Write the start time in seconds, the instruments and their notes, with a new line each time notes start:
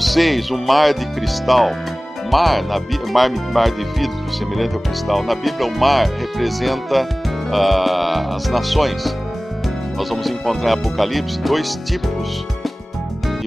0.06 fingered electric bass C2, clean electric guitar E3 B3 D4 G4, grand piano C4 B4 D5 D#5, string section D5 D6, kick, closed hi-hat
0.14 grand piano E5
0.37 muted clean electric guitar stroke, closed hi-hat
0.53 clean electric guitar E3 B3 D4 G4, muted fingered electric bass stroke, closed hi-hat
0.66 tenor saxophone C4, muted clean electric guitar stroke, cross-stick, closed hi-hat
0.84 muted fingered electric bass stroke, closed hi-hat
0.96 fingered electric bass D2, clean electric guitar E3 B3 D4 G4, tenor saxophone D4, closed hi-hat
1.13 tenor saxophone E4, muted clean electric guitar stroke, closed hi-hat
1.26 grand piano C4 B4 D5 G5, string section B4 B5, muted clean electric guitar stroke, kick, closed hi-hat
1.43 muted clean electric guitar stroke
1.55 fingered electric bass E2, clean electric guitar E3 B3 D4 G4, closed hi-hat
1.72 clean electric guitar E3 B3 D4 G4, closed hi-hat
1.86 clean electric guitar E3 B3 D4 A4, cross-stick, closed hi-hat
2.15 grand piano C4 B4 D5 E5, muted clean electric guitar stroke, closed hi-hat
2.32 muted clean electric guitar stroke, kick, closed hi-hat
2.45 fingered electric bass F1, grand piano F3 D#4 A4 C5, clean electric guitar F3 B3 D#4 A4, string section C5 C6, kick, closed hi-hat
2.62 cross-stick, closed hi-hat
2.76 muted clean electric guitar stroke, closed hi-hat
2.92 clean electric guitar F3 B3 D#4 A4, muted fingered electric bass stroke, kick, closed hi-hat
3.05 tenor saxophone G4, muted clean electric guitar stroke, cross-stick, closed hi-hat
3.22 muted fingered electric bass stroke, closed hi-hat
3.36 fingered electric bass C2, clean electric guitar F3 B3 D#4 A4, tenor saxophone F4, closed hi-hat
3.52 muted clean electric guitar stroke, closed hi-hat
3.62 grand piano F3 D#4 A4, tenor saxophone F4, muted clean electric guitar stroke, kick, closed hi-hat
3.67 tenor saxophone D#4, grand piano C5
3.82 fingered electric bass G1, muted clean electric guitar stroke, closed hi-hat
3.94 fingered electric bass F1, clean electric guitar F3 B3 D#4 A4, kick, closed hi-hat
4.11 fingered electric bass G1, clean electric guitar F3 B3 D#4 A4, closed hi-hat
4.25 fingered electric bass A1, clean electric guitar F3 B3 D#4 B4, snare
4.41 high tom
4.55 fingered electric bass B1, grand piano F3 D#4 A4 D5, muted clean electric guitar stroke, mid tom
4.71 muted clean electric guitar stroke, floor tom
4.84 fingered electric bass E1, grand piano E3 E4 F#4 C#5, clean electric guitar G#3 C#4 E4 G#4, string section B4 B5, kick, crash, muted conga
4.92 grand piano G#4
5.01 closed hi-hat, high conga
5.15 tenor saxophone F#4, muted clean electric guitar stroke, closed hi-hat
5.31 clean electric guitar G#3 C#4 E4 G#4, muted fingered electric bass stroke, closed hi-hat
5.45 tenor saxophone E4, muted clean electric guitar stroke, snare, muted conga
5.62 muted fingered electric bass stroke, muted conga
5.67 tenor saxophone D#4
5.74 fingered electric bass F#1, clean electric guitar G#3 C#4 E4 G#4, closed hi-hat, low conga
5.87 tenor saxophone E4, muted clean electric guitar stroke
5.91 closed hi-hat, high conga
6.05 tenor saxophone G#4, muted clean electric guitar stroke, kick, closed hi-hat, low conga
6.20 muted clean electric guitar stroke, muted conga
6.33 fingered electric bass G#1, clean electric guitar G#3 C#4 E4 G#4, closed hi-hat, high conga
6.47 clean electric guitar C#4 E4 G#4, tenor saxophone F#4, closed hi-hat, high conga
6.52 clean electric guitar G#3
6.64 grand piano E3 E4 G#4 B4, clean electric guitar G#3 C#4 E4 B4, snare
6.80 muted conga
6.86 tenor saxophone E4
6.95 muted clean electric guitar stroke, open hi-hat, low conga
7.11 muted clean electric guitar stroke, kick, closed hi-hat
7.24 fingered electric bass D#2, grand piano D#3 C#4 F#4 G#4, clean electric guitar D#3 A3 C#4 F#4, tenor saxophone D#4, string section C#5 C#6, kick, closed hi-hat, muted conga
7.32 grand piano A4
7.41 closed hi-hat, muted conga, high conga
7.46 tenor saxophone B3
7.55 muted clean electric guitar stroke, closed hi-hat
7.66 tenor saxophone C#4
7.71 clean electric guitar D#3 A3 C#4 F#4, muted fingered electric bass stroke, kick, closed hi-hat
7.85 tenor saxophone C#4, muted clean electric guitar stroke, snare
8.01 muted fingered electric bass stroke, muted conga
8.06 tenor saxophone D#4
8.14 fingered electric bass C#2, clean electric guitar D#3 A3 C#4 F#4, closed hi-hat, low conga
8.26 tenor saxophone C#4
8.30 muted clean electric guitar stroke, closed hi-hat, high conga
8.44 fingered electric bass G#1, grand piano G#3 F#4 A4 C5, tenor saxophone C4, string section D#5 D#6, muted clean electric guitar stroke, kick, closed hi-hat, muted conga, low conga
8.60 muted clean electric guitar stroke, closed hi-hat
8.73 fingered electric bass F#1, clean electric guitar D#3 A3 C4 F#4, kick, closed hi-hat, high conga
8.85 tenor saxophone C4
8.90 clean electric guitar D#3 A3 C4 F#4, closed hi-hat, high conga
9.03 fingered electric bass G#1, clean electric guitar D#3 A3 C4 G#4, grand piano G#3 F#4 A4 D#5, snare
9.20 muted conga
9.25 tenor saxophone A3
9.34 muted clean electric guitar stroke, open hi-hat, low conga
9.50 fingered electric bass G#1, muted clean electric guitar stroke, closed hi-hat
9.63 fingered electric bass C#2, grand piano C#3 B3 C#4 E4 F#4, clean electric guitar E3 B3 D#4 F#4, tenor saxophone F#3, string section E5 E6, kick, closed hi-hat, muted conga
9.80 snare, closed hi-hat, high conga
9.93 tenor saxophone C#4, muted clean electric guitar stroke, closed hi-hat
10.09 clean electric guitar E3 B3 D#4 F#4, muted fingered electric bass stroke, closed hi-hat
10.23 muted clean electric guitar stroke, snare
10.41 tenor saxophone B3, muted fingered electric bass stroke, closed hi-hat
10.53 fingered electric bass D#2, clean electric guitar E3 B3 D#4 F#4, closed hi-hat, low conga
10.65 tenor saxophone G#3
10.70 muted clean electric guitar stroke, closed hi-hat, high conga
10.83 tenor saxophone E3, muted clean electric guitar stroke, kick, closed hi-hat, muted conga, low conga
11.00 muted clean electric guitar stroke, closed hi-hat
11.13 fingered electric bass E2, clean electric guitar E3 B3 D#4 F#4, tenor saxophone F#3, closed hi-hat, high conga
11.30 clean electric guitar E3 B3 D#4 F#4, closed hi-hat, high conga
11.42 grand piano C#3 B3 C#4 E4 F#4, clean electric guitar E3 B3 D#4 G#4, tenor saxophone G#3, snare, muted conga
11.59 closed hi-hat, muted conga
11.73 muted clean electric guitar stroke, open hi-hat, low conga
11.89 muted clean electric guitar stroke, kick, closed hi-hat
12.02 fingered electric bass F#1, clean electric guitar E3 A3 C#4 G#4, grand piano F#3 E4 G#4 A4, string section C#5 C#6, kick, closed hi-hat, muted conga
12.19 closed hi-hat, muted conga, high conga
12.33 muted clean electric guitar stroke, closed hi-hat
12.49 clean electric guitar E3 A3 C#4 G#4, muted fingered electric bass stroke, kick, closed hi-hat
12.63 muted clean electric guitar stroke, snare
12.80 muted fingered electric bass stroke, closed hi-hat, muted conga
12.93 fingered electric bass E1, clean electric guitar E3 A3 C#4 G#4, closed hi-hat, low conga
13.10 muted clean electric guitar stroke, closed hi-hat, high conga
13.23 fingered electric bass B1, grand piano B2 A3 C#4 D#4 G#4, tenor saxophone D#4, string section D#5 D#6, muted clean electric guitar stroke, kick, closed hi-hat, low conga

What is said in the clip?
6, o mar de cristal. Mar, na, mar, mar de vidro, semelhante ao cristal. Na Bíblia, o mar representa uh, as nações. Nós vamos encontrar em Apocalipse dois tipos de